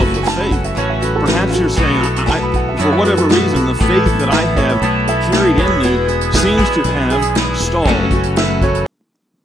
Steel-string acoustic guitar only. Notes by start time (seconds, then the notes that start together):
0.00 E3 A3 C#4 F#4
0.24 F#2 C#3 E3 A3 C#4 F#4
0.50 E3 A3 C#4 F#4
0.75 E3 A3 C#4 F#4
1.01 E3 A3 C#4 F#4
1.26 F#2 C#3 E3 A3 C#4 F#4
1.51 E3 A3 C#4 F#4
1.77 B2 E3 A3 E4 F#4
2.01 A3 E4 F#4
2.26 B2 E3 A3 E4 F#4
2.52 A3 E4 F#4
2.77 E3 A3 E4 F#4
3.03 A3 E4 F#4
3.29 B2 E3 A3 E4 F#4
3.54 A3 E4 F#4
3.80 A3 B3 E4 A4
4.05 B3 E4 A4
4.31 A3 B3 E4 A4
4.56 B3 E4 A4
4.82 A3 B3 E4 A4
5.08 B3 E4 A4
5.34 A3 B3 E4 A4
5.58 B3 E4 G#4
5.83 E3 B3 E4 G#4
6.08 B3 E4 G#4
6.34 E3 B3 E4 G#4
6.60 B3 E4 G#4
6.86 E3 B3 E4 G#4
7.11 B3 E4 G#4
7.36 E3 B3 E4 G#4
7.62 B3 E4 G#4
7.87 F#2 C#3 E3 A3 C#4 F#4
8.12 E3 A3 C#4 F#4
8.37 F#2 C#3 E3 A3 C#4 F#4
8.61 E3 A3 C#4 F#4